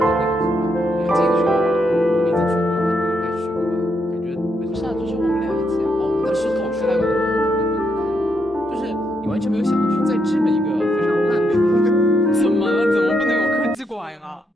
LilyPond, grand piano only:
\new Staff \with { instrumentName = "Grand piano" } { \time 3/4 \key c \major \tempo 4 = 79 << { <c'' f'' a'' c'''>4. <d'' g'' b'' d'''>8 <g' c'' e'' g''>4 | <a' d'' f'' a''>2~ <a' d'' f'' a''>8 r8 | r2. | r2. |
r2. | r2. | } \\ { d,8 <f a d' e'>4 <f a d' e'>4 <f a d' e'>8 | f,8 <f a c' e'>4 <f a c' e'>4 <f a c' e'>8 | c,16 a16 c'16 d'16 c'16 e'16 d'16 e'16 c'16 a16 c'16 a16 | c,16 a16 d'16 e'16 d'16 f'16 e'16 f'16 d'16 a16 d'16 a16 |
aes,16 c'16 f16 g16 c'16 ees'16 d'16 ees'16 c'16 f16 c'16 f16 | aes,16 bes16 des'16 ees'16 des'16 ees'16 des'16 ees'16 des'16 bes16 des'16 bes16 | } >> }